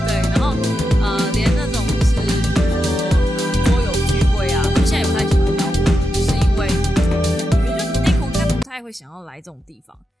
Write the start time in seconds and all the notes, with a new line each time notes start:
Already playing: A1 E3 A3 B3 C4 G4 E5 G5
0.08 open hi-hat, maracas
0.23 closed hi-hat, high bongo, maracas
0.35 A2 E3 A3 B3 C4 A4 C5, kick, snare, closed hi-hat, maracas
0.51 low conga, maracas
0.63 B4, open hi-hat, high bongo, maracas
0.79 closed hi-hat, high conga, maracas
0.90 A1 E3 A3 B3 C4 G4, kick, closed hi-hat, maracas
1.06 high bongo, maracas
1.19 snare, open hi-hat, maracas
1.34 A1, closed hi-hat, maracas
1.46 kick, snare, closed hi-hat, maracas
1.62 maracas
1.74 A1, open hi-hat, maracas
1.88 closed hi-hat, high conga, low conga, maracas
2.01 kick, closed hi-hat, maracas
2.16 A1, low conga, maracas
2.29 snare, open hi-hat, maracas
2.44 closed hi-hat, high conga, maracas
2.56 E2 E3 G3 B3 D4 A4 D5, kick, snare, closed hi-hat, maracas
2.71 high bongo, maracas
2.83 open hi-hat, high conga, maracas
2.99 closed hi-hat, maracas
3.10 E1 E3 G3 B3 D4 G4 B4, kick, closed hi-hat, maracas
3.26 maracas
3.39 open hi-hat, maracas
3.54 E1, closed hi-hat, maracas
3.66 kick, snare, closed hi-hat, maracas
3.82 maracas
3.94 E1 G4, open hi-hat, maracas
4.09 closed hi-hat, high conga, maracas
4.21 kick, closed hi-hat, maracas
4.37 E1, maracas
4.49 open hi-hat, maracas
4.64 closed hi-hat, high bongo, maracas
4.75 E2 E3 G3 B3 D4 A4, kick, snare, closed hi-hat, maracas
4.91 low conga, maracas
5.04 open hi-hat, high bongo, maracas
5.19 closed hi-hat, high conga, maracas
5.30 E1 E3 G3 B3 D4 G4, kick, closed hi-hat, maracas
5.47 high bongo, high conga, maracas
5.59 snare, open hi-hat, maracas
5.74 E1, closed hi-hat, maracas
5.86 kick, snare, closed hi-hat, maracas
6.01 maracas
6.14 E1, open hi-hat, maracas
6.28 closed hi-hat, high conga, low conga, maracas
6.41 kick, closed hi-hat, maracas
6.57 E1, low conga, maracas
6.69 snare, open hi-hat, maracas
6.84 closed hi-hat, high conga, maracas
6.96 E2 E3 G3 B3 D4 A4 D5, kick, snare, closed hi-hat, maracas
7.11 high bongo, maracas
7.24 open hi-hat, high conga, maracas
7.39 closed hi-hat, maracas
7.51 A1 E3 G3 A3 B3 C4 G4 E5 G5, kick, closed hi-hat, maracas
7.67 B3, maracas
7.79 A3, open hi-hat, maracas
7.94 A1 C4, closed hi-hat, maracas
8.06 G3, kick, snare, closed hi-hat, maracas
8.22 E4, maracas
8.33 A1 G3 D5, open hi-hat, maracas
8.49 B3, closed hi-hat, high conga, maracas